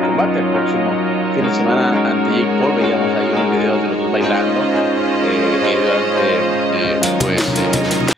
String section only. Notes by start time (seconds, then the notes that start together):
Already playing: F#3 F4 C#5 D#5
1.42 G#3 F#4 A#4
4.23 C#4 F4 C5 D#5
7.03 D#3 D#4 C#5 D#5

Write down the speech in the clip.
combate el próximo fin de semana ante Jake Paul. Veíamos ahí unos videos de los dos bailando eh, eh, durante eh, pues